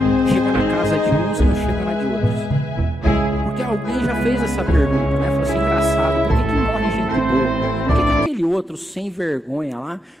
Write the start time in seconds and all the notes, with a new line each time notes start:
Already playing: G#2 G#3 C4 G#4 C5 D#5 G#5
0.02 G#1 G#2 G#4
0.55 G#1 G#2 C4 D#4 D#5
0.82 G#1 G#2 G#4
1.10 G#1 G#2 D#4, taiko mid
1.38 E1 E2 G#3 B3 G#4 B4 E5, taiko
1.65 E1 E2 G#4
2.21 E1 E2 B3, taiko low-mid
2.49 E1 E2 G#4, taiko mid
2.76 E1 E2 E4, taiko low
3.03 C#2 G#3 C#4 E4 G#4 C#5 E5 G#5, taiko
3.31 E4 G#4 G#5
3.58 E4 G#4 G#5
3.84 C#2 B3 E4 G#4 B4 G#5
4.11 E4 G#4 G#5
4.38 E4 G#4 G#5
4.66 C#2 C#4 E4 G#4 C#5 G#5, taiko
4.94 E4 G#4 G#5
5.21 E4 G#4 G#5
5.47 C#2 E4 G#4 E5 G#5
5.75 E4 G#4 G#5
6.01 E4 G#4 G#5
6.27 A1 A3 C4 E4 A4 C6, taiko
6.55 E4 A4 C6
6.81 E4 A4 C6
7.08 A1 C4 E4 A4 C5 C6
7.35 E4 A4 C6
7.62 E4 A4 C6
7.89 A1 D4 E4 A4 D5 C6, taiko
8.15 E4 A4 C6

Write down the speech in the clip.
chega na casa de uns e não chega na de outros? Porque alguém já fez essa pergunta, né? Falou assim, engraçado, por que, que morre gente boa? Por que, que aquele outro sem vergonha lá,